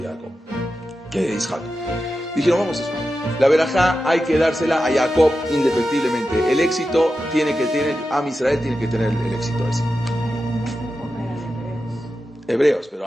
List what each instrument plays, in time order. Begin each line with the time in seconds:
Already playing: french horn section G3 D4, cello section A#3, trumpet A#4, flute A#4, violin section A#4, viola section D5
0.22 double bass section G2, viola section A#4
0.48 double bass section A#1, cello section A#2, trumpet A#3, french horn section A#3, viola section A#4 C5, violin section A#4, flute A#4
0.76 double bass section A#1, cello section A#2, viola section A#4 C5
1.04 double bass section A#1, cello section A#2, viola section A#4 C5
1.30 double bass section A#1, cello section A#2, viola section A#4 C5
1.59 double bass section A#1, cello section A#2, french horn section F4, trumpet F4, viola section A#4 C5, violin section F5, flute F5
1.87 double bass section A#1, cello section A#2, viola section A#4 C5
2.40 double bass section A#1, cello section A#2, trumpet D4, french horn section D4, viola section A#4 C5, violin section D5, flute D5
2.68 double bass section A#1, cello section A#2, viola section A#4 C5
2.96 double bass section A#1, cello section A#2, viola section A#4 C5
3.23 double bass section A#1, cello section A#2, viola section A#4 C5
3.49 double bass section A#1, cello section A#2, french horn section C4, trumpet C4, viola section A#4 C5, flute C5, violin section C5
3.77 double bass section A#1, cello section A#2, viola section A#4 C5
4.31 cello section D#2, double bass section D#2, french horn section D#4, trumpet D#4, viola section A#4 F#5, violin section D#5, flute D#5
4.60 double bass section D#2, cello section D#2, viola section A#4 F#5
4.87 cello section D#2, double bass section D#2, viola section A#4 F#5
5.14 cello section D#2, double bass section D#2, viola section A#4 F#5
5.42 double bass section D#2, cello section D#2, trumpet A#4, viola section A#4 F#5, french horn section A#4, violin section A#5, flute A#5
5.70 cello section D#2, double bass section D#2, viola section A#4 F#5
6.29 double bass section D#2, cello section D#2, trumpet F#4, french horn section F#4, viola section A#4 F#5, flute F#5, violin section F#5
6.58 double bass section D#2, cello section D#2, viola section A#4 F#5
6.88 double bass section D#2, cello section D#2, trumpet D#4, french horn section D#4, viola section A#4 F#5, violin section D#5, flute D#5
7.18 double bass section D#2, cello section D#2, viola section A#4 F#5
7.49 double bass section D#2, cello section D#2, viola section A#4 F#5
7.80 cello section D#2, double bass section D#2, viola section A#4 F#5
8.42 double bass section A#1, cello section A#2, timpani A#2, french horn section A#3, trumpet A#4, viola section A#4 D5, violin section A#5, flute A#5
8.51 timpani A#2
8.58 timpani A#2
8.65 timpani A#2
8.73 timpani A#2
8.79 timpani A#2
8.87 timpani A#2
8.94 timpani A#2
9.01 timpani A#2
9.07 timpani A#2
9.14 timpani A#2
9.22 timpani A#2
9.29 timpani A#2
9.37 timpani A#2
9.44 timpani A#2
9.51 timpani A#2
9.57 timpani A#2
9.65 timpani A#2
9.72 timpani A#2
9.79 timpani A#2
9.86 timpani A#2
9.93 timpani A#2
10.01 timpani A#2
10.08 timpani A#2
10.15 timpani A#2
10.21 timpani A#2
10.29 timpani A#2
10.36 timpani A#2
10.43 timpani A#2
10.50 timpani A#2
10.58 timpani A#2
10.65 timpani A#2
10.72 timpani A#2
10.80 timpani A#2
10.87 timpani A#2
10.95 timpani A#2
11.02 timpani A#2
11.10 timpani A#2
11.17 timpani A#2
11.24 timpani A#2
11.31 timpani A#2
11.38 timpani A#2
11.45 timpani A#2
11.53 timpani A#2
11.60 timpani A#2
11.67 timpani A#2
11.74 timpani A#2
11.81 timpani A#2
11.89 timpani A#2
11.96 timpani A#2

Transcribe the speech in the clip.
Jacob, que Isaac. Dijeron, vamos a hacer. La verajá hay que dársela a Jacob indefectiblemente. El éxito tiene que tener, a Israel tiene que tener el éxito ese. Hebreos, pero